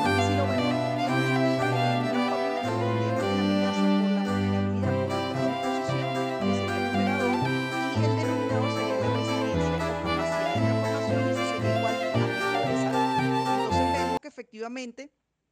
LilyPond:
<<
  \new Staff \with { instrumentName = "Violin" } { \time 3/4 \key c \major \tempo 4 = 115 g''16 f''8 e''16 d''16 e''8 f''16 g''8 e''8 | g''16 f''8 e''16 d''16 e''8 f''16 a'16 b'8 c''16 | d''2~ d''8 r8 | c''8 d''8 e''16 f''8 e''16 d''16 f''8 e''16 |
d''8 g''8 f''16 g''8 a''16 g''4 | a'8 b'8 c''16 d''8 c''16 b'16 d''8 c''16 | b'8 e''8 d''16 e''8 f''16 e''4 | \key c \mixolydian c''8 d''8 e''16 f''8 e''16 d''16 g''8 f''16 |
e''8 a''8 g''16 a''8 bes''16 a''4 | }
  \new Staff \with { instrumentName = "Violin section" } { \time 3/4 \key c \major f'2 g'4 | g'2 f'4 | g'2 g'8 r8 | g'8 g'8 g'8 g'8 g'8 g'8 |
g'8 g'8 g'8 g'8 g'8 g'8 | a'8 a'8 a'8 a'8 a'8 a'8 | gis'8 gis'8 gis'8 gis'8 a'8 a'8 | \key c \mixolydian c''8 c''8 c''8 c''8 bes'8 bes'8 |
bes'8 bes'8 bes'8 bes'8 a'8 a'8 | }
  \new Staff \with { instrumentName = "Violin section" } { \time 3/4 \key c \major d'2 e'4 | d'4 g'4 f'4 | d'2 d'8 r8 | e'8 e'8 e'8 e'8 e'8 e'8 |
f'8 f'8 f'8 f'8 e'8 e'8 | e'8 e'8 e'8 e'8 e'8 e'8 | e'8 e'8 e'8 e'8 e'8 e'8 | \key c \mixolydian f'8 f'8 f'8 f'8 g'8 g'8 |
g'8 g'8 g'8 g'8 f'8 f'8 | }
  \new Staff \with { instrumentName = "Harpsichord" } { \time 3/4 \key c \major <b d' g'>2 <e' g'>4 | <d' g'>2 <c' f'>4 | <c' d' g'>2 <b d' g'>4 | r8 <c' e' g'>4 <c' e' g'>4 <c' e' g'>8 |
r8 <b f' g'>4 <b f' g'>8 r8 <c' e' g'>8 | r8 <c' e' a'>4 <c' e' a'>4 <c' e' a'>8 | r8 <d' e' gis'>4 <d' e' gis'>8 r8 <c' e' a'>8 | \key c \mixolydian r8 <c' f' c''>4 <c' f' c''>8 r8 <d' g' bes'>8 |
r8 <c' g' bes'>4 <c' g' bes'>8 r8 <c' f' a'>8 | }
  \new Staff \with { instrumentName = "Harpsichord" } { \clef bass \time 3/4 \key c \major g,4 b,4 c4 | b,4 b4 a,4 | g,4 g4 g,4 | c4 c4 c4 |
g,4 g,4 c4 | a,4 a,4 a,4 | e,4 e,4 a,4 | \key c \mixolydian a,4 a,4 bes,4 |
c4 c4 f,4 | }
  \new Staff \with { instrumentName = "Viola section" } { \time 3/4 \key c \major b2 c'4 | d'4 b4 c'4 | d'2 b8 r8 | c'8 c'8 c'8 c'8 c'8 c'8 |
b8 b8 b8 b8 c'8 c'8 | c'8 c'8 c'8 c'8 c'8 c'8 | d'8 d'8 d'8 d'8 c'8 c'8 | \key c \mixolydian c'8 c'8 c'8 c'8 d'8 d'8 |
c'8 c'8 c'8 c'8 c'8 c'8 | }
  \new Staff \with { instrumentName = "Cello section" } { \clef bass \time 3/4 \key c \major g,4 b,4 c4 | b,4 b4 a,4 | g,4 g4 g,4 | c4 c4 c4 |
g,4 g,4 c4 | a,4 a,4 a,4 | e,4 e,4 a,4 | \key c \mixolydian a,4 a,4 bes,4 |
c4 c4 f,4 | }
>>